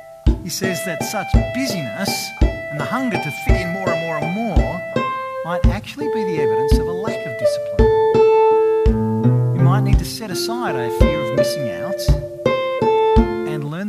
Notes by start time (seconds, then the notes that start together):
0.26 E4, kick
0.64 E5
1.00 G5
1.34 A2 E5, kick
1.70 E5
2.07 G5
2.42 E4 E5, kick
2.80 E5
3.14 G5
3.49 A2 E5, kick
3.87 E5
4.22 G5
4.56 E4 E5, kick
4.96 C5
5.64 A2, kick
6.01 A4
6.37 A4
6.71 C4, kick
7.07 E5
7.44 D5
7.79 A2 A4, kick
8.14 A4
8.51 E4
8.86 A2, kick
9.23 B2
9.59 C3
9.93 D3, kick
10.31 F4
10.68 A4
11.01 A3 C5, kick
11.37 D5
12.08 D3, kick
12.46 C5
12.82 A4
13.16 A3 F4, kick